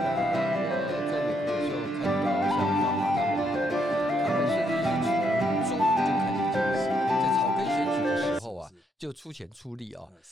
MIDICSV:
0, 0, Header, 1, 3, 480
1, 0, Start_track
1, 0, Tempo, 375469
1, 1154, Time_signature, 6, 3, 24, 8
1, 10723, End_track
2, 0, Start_track
2, 0, Title_t, "Flute"
2, 0, Program_c, 0, 73
2, 0, Note_on_c, 0, 79, 81
2, 182, Note_off_c, 0, 79, 0
2, 198, Note_on_c, 0, 77, 89
2, 430, Note_on_c, 0, 76, 77
2, 449, Note_off_c, 0, 77, 0
2, 707, Note_on_c, 0, 74, 86
2, 726, Note_off_c, 0, 76, 0
2, 910, Note_on_c, 0, 72, 70
2, 929, Note_off_c, 0, 74, 0
2, 1147, Note_off_c, 0, 72, 0
2, 1162, Note_on_c, 0, 74, 78
2, 2089, Note_off_c, 0, 74, 0
2, 2601, Note_on_c, 0, 74, 96
2, 2842, Note_off_c, 0, 74, 0
2, 2876, Note_on_c, 0, 77, 83
2, 3097, Note_on_c, 0, 79, 110
2, 3116, Note_off_c, 0, 77, 0
2, 3210, Note_on_c, 0, 83, 61
2, 3229, Note_off_c, 0, 79, 0
2, 3314, Note_on_c, 0, 81, 92
2, 3333, Note_off_c, 0, 83, 0
2, 3805, Note_off_c, 0, 81, 0
2, 3818, Note_on_c, 0, 79, 92
2, 4052, Note_on_c, 0, 77, 92
2, 4071, Note_off_c, 0, 79, 0
2, 4301, Note_off_c, 0, 77, 0
2, 4308, Note_on_c, 0, 74, 76
2, 4540, Note_on_c, 0, 72, 94
2, 4559, Note_off_c, 0, 74, 0
2, 4761, Note_off_c, 0, 72, 0
2, 4767, Note_on_c, 0, 74, 92
2, 5236, Note_on_c, 0, 77, 91
2, 5255, Note_off_c, 0, 74, 0
2, 5468, Note_on_c, 0, 74, 103
2, 5488, Note_off_c, 0, 77, 0
2, 5741, Note_on_c, 0, 76, 84
2, 5760, Note_off_c, 0, 74, 0
2, 5967, Note_off_c, 0, 76, 0
2, 5972, Note_on_c, 0, 76, 108
2, 6181, Note_off_c, 0, 76, 0
2, 6192, Note_on_c, 0, 79, 82
2, 6435, Note_off_c, 0, 79, 0
2, 6461, Note_on_c, 0, 77, 104
2, 6687, Note_on_c, 0, 76, 90
2, 6706, Note_off_c, 0, 77, 0
2, 6917, Note_on_c, 0, 79, 92
2, 6936, Note_off_c, 0, 76, 0
2, 7170, Note_off_c, 0, 79, 0
2, 7178, Note_on_c, 0, 79, 74
2, 7254, Note_off_c, 0, 79, 0
2, 7409, Note_on_c, 0, 81, 114
2, 7628, Note_on_c, 0, 79, 94
2, 7647, Note_off_c, 0, 81, 0
2, 8121, Note_off_c, 0, 79, 0
2, 8141, Note_on_c, 0, 79, 80
2, 8364, Note_on_c, 0, 72, 88
2, 8383, Note_off_c, 0, 79, 0
2, 8627, Note_on_c, 0, 76, 82
2, 8646, Note_off_c, 0, 72, 0
2, 8832, Note_on_c, 0, 79, 95
2, 8851, Note_off_c, 0, 76, 0
2, 9076, Note_on_c, 0, 81, 86
2, 9095, Note_off_c, 0, 79, 0
2, 9564, Note_on_c, 0, 79, 83
2, 9583, Note_off_c, 0, 81, 0
2, 9793, Note_off_c, 0, 79, 0
2, 9803, Note_on_c, 0, 77, 87
2, 10042, Note_off_c, 0, 77, 0
2, 10050, Note_on_c, 0, 74, 78
2, 10287, Note_on_c, 0, 72, 89
2, 10306, Note_off_c, 0, 74, 0
2, 10519, Note_on_c, 0, 74, 81
2, 10538, Note_off_c, 0, 72, 0
2, 10723, Note_off_c, 0, 74, 0
2, 10723, End_track
3, 0, Start_track
3, 0, Title_t, "Steel-string acoustic guitar"
3, 0, Program_c, 1, 25
3, 0, Note_on_c, 1, 52, 54
3, 0, Note_on_c, 1, 55, 55
3, 5, Note_on_c, 1, 60, 53
3, 10, Note_on_c, 1, 64, 63
3, 178, Note_off_c, 1, 52, 0
3, 186, Note_off_c, 1, 55, 0
3, 193, Note_on_c, 1, 52, 52
3, 200, Note_off_c, 1, 60, 0
3, 201, Note_on_c, 1, 55, 56
3, 215, Note_off_c, 1, 64, 0
3, 215, Note_on_c, 1, 60, 67
3, 231, Note_on_c, 1, 64, 62
3, 418, Note_off_c, 1, 52, 0
3, 424, Note_on_c, 1, 48, 71
3, 426, Note_off_c, 1, 55, 0
3, 429, Note_off_c, 1, 60, 0
3, 433, Note_on_c, 1, 52, 69
3, 434, Note_off_c, 1, 64, 0
3, 442, Note_on_c, 1, 55, 79
3, 445, Note_on_c, 1, 60, 82
3, 449, Note_on_c, 1, 64, 81
3, 660, Note_off_c, 1, 52, 0
3, 675, Note_on_c, 1, 52, 53
3, 679, Note_off_c, 1, 55, 0
3, 691, Note_off_c, 1, 48, 0
3, 693, Note_off_c, 1, 60, 0
3, 694, Note_on_c, 1, 55, 53
3, 704, Note_off_c, 1, 64, 0
3, 708, Note_on_c, 1, 60, 62
3, 722, Note_on_c, 1, 64, 60
3, 880, Note_off_c, 1, 52, 0
3, 895, Note_on_c, 1, 52, 48
3, 899, Note_off_c, 1, 55, 0
3, 913, Note_off_c, 1, 60, 0
3, 914, Note_on_c, 1, 55, 54
3, 928, Note_off_c, 1, 64, 0
3, 929, Note_on_c, 1, 60, 60
3, 943, Note_on_c, 1, 64, 66
3, 1118, Note_off_c, 1, 52, 0
3, 1123, Note_on_c, 1, 50, 66
3, 1133, Note_off_c, 1, 55, 0
3, 1133, Note_off_c, 1, 60, 0
3, 1138, Note_on_c, 1, 57, 62
3, 1138, Note_on_c, 1, 62, 78
3, 1152, Note_off_c, 1, 64, 0
3, 1157, Note_on_c, 1, 65, 77
3, 1378, Note_off_c, 1, 50, 0
3, 1393, Note_on_c, 1, 50, 57
3, 1395, Note_off_c, 1, 57, 0
3, 1405, Note_off_c, 1, 62, 0
3, 1410, Note_on_c, 1, 57, 57
3, 1415, Note_off_c, 1, 65, 0
3, 1421, Note_on_c, 1, 62, 62
3, 1430, Note_on_c, 1, 65, 62
3, 1624, Note_off_c, 1, 50, 0
3, 1638, Note_off_c, 1, 57, 0
3, 1639, Note_on_c, 1, 50, 53
3, 1648, Note_off_c, 1, 62, 0
3, 1653, Note_off_c, 1, 65, 0
3, 1653, Note_on_c, 1, 57, 62
3, 1665, Note_on_c, 1, 62, 53
3, 1678, Note_on_c, 1, 65, 57
3, 1863, Note_off_c, 1, 50, 0
3, 1874, Note_off_c, 1, 57, 0
3, 1878, Note_on_c, 1, 50, 84
3, 1881, Note_off_c, 1, 62, 0
3, 1886, Note_off_c, 1, 65, 0
3, 1890, Note_on_c, 1, 57, 80
3, 1897, Note_on_c, 1, 62, 83
3, 1901, Note_on_c, 1, 65, 86
3, 2122, Note_off_c, 1, 50, 0
3, 2129, Note_off_c, 1, 57, 0
3, 2137, Note_on_c, 1, 50, 69
3, 2145, Note_on_c, 1, 57, 64
3, 2148, Note_off_c, 1, 62, 0
3, 2150, Note_off_c, 1, 65, 0
3, 2167, Note_on_c, 1, 62, 71
3, 2178, Note_on_c, 1, 65, 62
3, 2336, Note_off_c, 1, 50, 0
3, 2351, Note_on_c, 1, 50, 54
3, 2353, Note_off_c, 1, 57, 0
3, 2366, Note_off_c, 1, 62, 0
3, 2368, Note_on_c, 1, 57, 59
3, 2380, Note_off_c, 1, 65, 0
3, 2381, Note_on_c, 1, 62, 66
3, 2396, Note_on_c, 1, 65, 64
3, 2587, Note_off_c, 1, 50, 0
3, 2592, Note_on_c, 1, 43, 65
3, 2596, Note_off_c, 1, 57, 0
3, 2602, Note_on_c, 1, 50, 71
3, 2603, Note_off_c, 1, 62, 0
3, 2610, Note_off_c, 1, 65, 0
3, 2610, Note_on_c, 1, 59, 64
3, 2613, Note_on_c, 1, 55, 76
3, 2618, Note_on_c, 1, 62, 68
3, 2618, Note_on_c, 1, 67, 79
3, 2855, Note_off_c, 1, 43, 0
3, 2856, Note_off_c, 1, 55, 0
3, 2861, Note_off_c, 1, 50, 0
3, 2865, Note_off_c, 1, 59, 0
3, 2869, Note_off_c, 1, 62, 0
3, 2869, Note_off_c, 1, 67, 0
3, 2871, Note_on_c, 1, 55, 54
3, 2879, Note_on_c, 1, 59, 57
3, 2895, Note_on_c, 1, 62, 66
3, 2909, Note_on_c, 1, 67, 60
3, 3083, Note_off_c, 1, 55, 0
3, 3097, Note_off_c, 1, 59, 0
3, 3098, Note_on_c, 1, 55, 66
3, 3105, Note_off_c, 1, 62, 0
3, 3112, Note_off_c, 1, 67, 0
3, 3114, Note_on_c, 1, 59, 59
3, 3122, Note_on_c, 1, 62, 60
3, 3137, Note_on_c, 1, 67, 60
3, 3303, Note_on_c, 1, 43, 71
3, 3306, Note_off_c, 1, 55, 0
3, 3306, Note_on_c, 1, 50, 63
3, 3310, Note_off_c, 1, 62, 0
3, 3311, Note_off_c, 1, 59, 0
3, 3318, Note_off_c, 1, 67, 0
3, 3321, Note_on_c, 1, 55, 79
3, 3326, Note_on_c, 1, 62, 84
3, 3327, Note_on_c, 1, 59, 70
3, 3333, Note_on_c, 1, 67, 85
3, 3544, Note_off_c, 1, 55, 0
3, 3560, Note_on_c, 1, 55, 58
3, 3561, Note_off_c, 1, 59, 0
3, 3571, Note_off_c, 1, 43, 0
3, 3572, Note_off_c, 1, 50, 0
3, 3577, Note_on_c, 1, 59, 52
3, 3579, Note_off_c, 1, 62, 0
3, 3586, Note_off_c, 1, 67, 0
3, 3595, Note_on_c, 1, 62, 60
3, 3602, Note_on_c, 1, 67, 62
3, 3776, Note_off_c, 1, 55, 0
3, 3792, Note_on_c, 1, 55, 62
3, 3793, Note_off_c, 1, 59, 0
3, 3802, Note_off_c, 1, 62, 0
3, 3808, Note_on_c, 1, 59, 61
3, 3813, Note_off_c, 1, 67, 0
3, 3817, Note_on_c, 1, 62, 53
3, 3828, Note_on_c, 1, 67, 61
3, 4027, Note_off_c, 1, 55, 0
3, 4035, Note_on_c, 1, 50, 61
3, 4036, Note_off_c, 1, 59, 0
3, 4040, Note_off_c, 1, 62, 0
3, 4043, Note_on_c, 1, 57, 63
3, 4046, Note_off_c, 1, 67, 0
3, 4054, Note_on_c, 1, 62, 66
3, 4067, Note_on_c, 1, 65, 75
3, 4268, Note_off_c, 1, 50, 0
3, 4283, Note_on_c, 1, 50, 53
3, 4289, Note_off_c, 1, 57, 0
3, 4297, Note_off_c, 1, 62, 0
3, 4304, Note_on_c, 1, 57, 51
3, 4308, Note_off_c, 1, 65, 0
3, 4312, Note_on_c, 1, 62, 58
3, 4323, Note_on_c, 1, 65, 67
3, 4486, Note_off_c, 1, 50, 0
3, 4502, Note_on_c, 1, 50, 59
3, 4507, Note_off_c, 1, 57, 0
3, 4514, Note_off_c, 1, 62, 0
3, 4522, Note_on_c, 1, 57, 66
3, 4530, Note_on_c, 1, 62, 61
3, 4532, Note_off_c, 1, 65, 0
3, 4547, Note_on_c, 1, 65, 55
3, 4710, Note_off_c, 1, 50, 0
3, 4720, Note_off_c, 1, 57, 0
3, 4726, Note_on_c, 1, 50, 84
3, 4731, Note_off_c, 1, 62, 0
3, 4735, Note_on_c, 1, 57, 84
3, 4736, Note_off_c, 1, 65, 0
3, 4746, Note_on_c, 1, 62, 79
3, 4751, Note_on_c, 1, 65, 85
3, 4973, Note_off_c, 1, 50, 0
3, 4989, Note_off_c, 1, 57, 0
3, 4989, Note_on_c, 1, 50, 54
3, 5004, Note_off_c, 1, 62, 0
3, 5005, Note_on_c, 1, 57, 64
3, 5014, Note_off_c, 1, 65, 0
3, 5019, Note_on_c, 1, 62, 62
3, 5029, Note_on_c, 1, 65, 64
3, 5209, Note_off_c, 1, 50, 0
3, 5223, Note_off_c, 1, 57, 0
3, 5224, Note_on_c, 1, 50, 57
3, 5238, Note_off_c, 1, 62, 0
3, 5238, Note_on_c, 1, 57, 58
3, 5251, Note_off_c, 1, 65, 0
3, 5253, Note_on_c, 1, 62, 62
3, 5264, Note_on_c, 1, 65, 51
3, 5443, Note_on_c, 1, 40, 73
3, 5451, Note_off_c, 1, 50, 0
3, 5453, Note_on_c, 1, 47, 70
3, 5457, Note_on_c, 1, 52, 65
3, 5460, Note_off_c, 1, 57, 0
3, 5466, Note_on_c, 1, 55, 65
3, 5468, Note_off_c, 1, 62, 0
3, 5473, Note_on_c, 1, 59, 78
3, 5474, Note_off_c, 1, 65, 0
3, 5479, Note_on_c, 1, 64, 68
3, 5686, Note_off_c, 1, 52, 0
3, 5701, Note_on_c, 1, 52, 68
3, 5702, Note_off_c, 1, 55, 0
3, 5718, Note_off_c, 1, 59, 0
3, 5718, Note_on_c, 1, 55, 62
3, 5720, Note_off_c, 1, 40, 0
3, 5725, Note_off_c, 1, 47, 0
3, 5731, Note_off_c, 1, 64, 0
3, 5733, Note_on_c, 1, 59, 56
3, 5747, Note_on_c, 1, 64, 70
3, 5942, Note_off_c, 1, 52, 0
3, 5955, Note_off_c, 1, 55, 0
3, 5957, Note_on_c, 1, 52, 60
3, 5963, Note_off_c, 1, 59, 0
3, 5969, Note_off_c, 1, 64, 0
3, 5972, Note_on_c, 1, 55, 58
3, 5981, Note_on_c, 1, 59, 61
3, 5995, Note_on_c, 1, 64, 60
3, 6171, Note_off_c, 1, 52, 0
3, 6173, Note_off_c, 1, 55, 0
3, 6173, Note_on_c, 1, 40, 72
3, 6181, Note_on_c, 1, 47, 63
3, 6182, Note_off_c, 1, 59, 0
3, 6187, Note_on_c, 1, 52, 75
3, 6188, Note_on_c, 1, 55, 83
3, 6192, Note_off_c, 1, 64, 0
3, 6197, Note_on_c, 1, 59, 82
3, 6207, Note_on_c, 1, 64, 78
3, 6409, Note_off_c, 1, 52, 0
3, 6424, Note_on_c, 1, 52, 64
3, 6426, Note_off_c, 1, 55, 0
3, 6434, Note_off_c, 1, 59, 0
3, 6441, Note_on_c, 1, 55, 59
3, 6444, Note_off_c, 1, 40, 0
3, 6448, Note_off_c, 1, 47, 0
3, 6449, Note_on_c, 1, 59, 61
3, 6451, Note_off_c, 1, 64, 0
3, 6466, Note_on_c, 1, 64, 62
3, 6639, Note_off_c, 1, 52, 0
3, 6654, Note_off_c, 1, 55, 0
3, 6654, Note_on_c, 1, 52, 57
3, 6669, Note_on_c, 1, 55, 60
3, 6672, Note_off_c, 1, 59, 0
3, 6675, Note_off_c, 1, 64, 0
3, 6688, Note_on_c, 1, 59, 51
3, 6691, Note_on_c, 1, 64, 62
3, 6891, Note_off_c, 1, 55, 0
3, 6894, Note_on_c, 1, 43, 72
3, 6897, Note_off_c, 1, 52, 0
3, 6900, Note_off_c, 1, 59, 0
3, 6904, Note_on_c, 1, 50, 64
3, 6906, Note_on_c, 1, 55, 70
3, 6916, Note_off_c, 1, 64, 0
3, 6916, Note_on_c, 1, 59, 71
3, 6923, Note_on_c, 1, 62, 67
3, 6923, Note_on_c, 1, 67, 82
3, 7131, Note_off_c, 1, 55, 0
3, 7146, Note_on_c, 1, 55, 53
3, 7150, Note_off_c, 1, 59, 0
3, 7163, Note_off_c, 1, 62, 0
3, 7165, Note_off_c, 1, 43, 0
3, 7165, Note_on_c, 1, 59, 54
3, 7170, Note_off_c, 1, 50, 0
3, 7179, Note_off_c, 1, 67, 0
3, 7179, Note_on_c, 1, 62, 56
3, 7194, Note_on_c, 1, 67, 54
3, 7379, Note_off_c, 1, 55, 0
3, 7395, Note_off_c, 1, 59, 0
3, 7395, Note_on_c, 1, 55, 55
3, 7405, Note_off_c, 1, 62, 0
3, 7411, Note_on_c, 1, 59, 58
3, 7413, Note_off_c, 1, 67, 0
3, 7421, Note_on_c, 1, 62, 58
3, 7435, Note_on_c, 1, 67, 67
3, 7619, Note_off_c, 1, 55, 0
3, 7622, Note_off_c, 1, 59, 0
3, 7625, Note_on_c, 1, 43, 67
3, 7631, Note_off_c, 1, 62, 0
3, 7631, Note_on_c, 1, 50, 72
3, 7635, Note_off_c, 1, 67, 0
3, 7635, Note_on_c, 1, 55, 79
3, 7637, Note_on_c, 1, 59, 89
3, 7646, Note_on_c, 1, 62, 84
3, 7650, Note_on_c, 1, 67, 71
3, 7871, Note_off_c, 1, 55, 0
3, 7882, Note_off_c, 1, 59, 0
3, 7886, Note_on_c, 1, 55, 59
3, 7890, Note_off_c, 1, 43, 0
3, 7893, Note_off_c, 1, 50, 0
3, 7898, Note_on_c, 1, 59, 56
3, 7901, Note_off_c, 1, 62, 0
3, 7903, Note_off_c, 1, 67, 0
3, 7916, Note_on_c, 1, 62, 66
3, 7920, Note_on_c, 1, 67, 66
3, 8093, Note_off_c, 1, 55, 0
3, 8107, Note_off_c, 1, 59, 0
3, 8109, Note_on_c, 1, 55, 59
3, 8123, Note_on_c, 1, 59, 61
3, 8126, Note_off_c, 1, 62, 0
3, 8136, Note_off_c, 1, 67, 0
3, 8141, Note_on_c, 1, 62, 62
3, 8157, Note_on_c, 1, 67, 66
3, 8344, Note_off_c, 1, 55, 0
3, 8350, Note_on_c, 1, 48, 68
3, 8351, Note_off_c, 1, 59, 0
3, 8360, Note_off_c, 1, 67, 0
3, 8360, Note_on_c, 1, 55, 72
3, 8361, Note_off_c, 1, 62, 0
3, 8366, Note_on_c, 1, 60, 59
3, 8375, Note_on_c, 1, 67, 79
3, 8376, Note_on_c, 1, 64, 78
3, 8572, Note_off_c, 1, 55, 0
3, 8587, Note_on_c, 1, 55, 49
3, 8591, Note_off_c, 1, 60, 0
3, 8602, Note_off_c, 1, 64, 0
3, 8606, Note_on_c, 1, 60, 58
3, 8613, Note_off_c, 1, 48, 0
3, 8613, Note_off_c, 1, 67, 0
3, 8617, Note_on_c, 1, 64, 56
3, 8628, Note_on_c, 1, 67, 58
3, 8802, Note_off_c, 1, 55, 0
3, 8817, Note_on_c, 1, 55, 61
3, 8820, Note_off_c, 1, 60, 0
3, 8835, Note_off_c, 1, 64, 0
3, 8835, Note_on_c, 1, 60, 58
3, 8847, Note_off_c, 1, 67, 0
3, 8850, Note_on_c, 1, 64, 52
3, 8862, Note_on_c, 1, 67, 60
3, 9035, Note_off_c, 1, 55, 0
3, 9042, Note_on_c, 1, 48, 80
3, 9046, Note_off_c, 1, 60, 0
3, 9048, Note_off_c, 1, 64, 0
3, 9050, Note_on_c, 1, 55, 71
3, 9054, Note_off_c, 1, 67, 0
3, 9061, Note_on_c, 1, 60, 66
3, 9063, Note_on_c, 1, 64, 79
3, 9069, Note_on_c, 1, 67, 75
3, 9299, Note_off_c, 1, 55, 0
3, 9314, Note_on_c, 1, 55, 52
3, 9319, Note_off_c, 1, 48, 0
3, 9322, Note_off_c, 1, 60, 0
3, 9329, Note_off_c, 1, 64, 0
3, 9333, Note_off_c, 1, 67, 0
3, 9337, Note_on_c, 1, 60, 56
3, 9345, Note_on_c, 1, 64, 57
3, 9360, Note_on_c, 1, 67, 63
3, 9514, Note_off_c, 1, 55, 0
3, 9525, Note_off_c, 1, 60, 0
3, 9530, Note_on_c, 1, 55, 55
3, 9538, Note_off_c, 1, 64, 0
3, 9540, Note_on_c, 1, 60, 56
3, 9554, Note_on_c, 1, 64, 53
3, 9558, Note_off_c, 1, 67, 0
3, 9574, Note_on_c, 1, 67, 63
3, 9760, Note_off_c, 1, 55, 0
3, 9765, Note_on_c, 1, 50, 69
3, 9778, Note_off_c, 1, 60, 0
3, 9783, Note_on_c, 1, 62, 68
3, 9787, Note_off_c, 1, 64, 0
3, 9792, Note_on_c, 1, 65, 76
3, 9794, Note_off_c, 1, 67, 0
3, 9799, Note_on_c, 1, 69, 81
3, 10007, Note_off_c, 1, 50, 0
3, 10022, Note_off_c, 1, 62, 0
3, 10023, Note_on_c, 1, 50, 56
3, 10035, Note_off_c, 1, 65, 0
3, 10038, Note_on_c, 1, 62, 52
3, 10050, Note_off_c, 1, 69, 0
3, 10051, Note_on_c, 1, 65, 68
3, 10065, Note_on_c, 1, 69, 60
3, 10247, Note_off_c, 1, 50, 0
3, 10261, Note_off_c, 1, 62, 0
3, 10262, Note_on_c, 1, 50, 55
3, 10275, Note_off_c, 1, 65, 0
3, 10277, Note_on_c, 1, 62, 51
3, 10289, Note_off_c, 1, 69, 0
3, 10290, Note_on_c, 1, 65, 66
3, 10307, Note_on_c, 1, 69, 61
3, 10483, Note_off_c, 1, 50, 0
3, 10492, Note_off_c, 1, 62, 0
3, 10499, Note_on_c, 1, 50, 84
3, 10506, Note_off_c, 1, 65, 0
3, 10507, Note_off_c, 1, 69, 0
3, 10507, Note_on_c, 1, 62, 71
3, 10521, Note_on_c, 1, 65, 73
3, 10522, Note_on_c, 1, 69, 75
3, 10722, Note_off_c, 1, 50, 0
3, 10723, Note_off_c, 1, 62, 0
3, 10723, Note_off_c, 1, 65, 0
3, 10723, Note_off_c, 1, 69, 0
3, 10723, End_track
0, 0, End_of_file